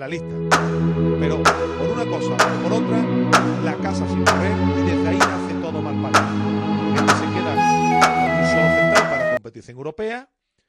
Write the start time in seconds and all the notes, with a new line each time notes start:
0.06 E2 E3 G#4 B4
0.53 clap
1.46 clap
1.93 B2 F#3 D#4
2.40 clap
3.34 clap
3.81 F#2 C#4 A4
4.27 clap
5.21 clap
5.68 G#2 D#3 B3 G#4
6.15 clap
6.97 clap
7.09 clap
7.56 E2 E3 G#5
7.91 F#5
8.03 clap
8.26 E5
8.96 clap
9.20 D#5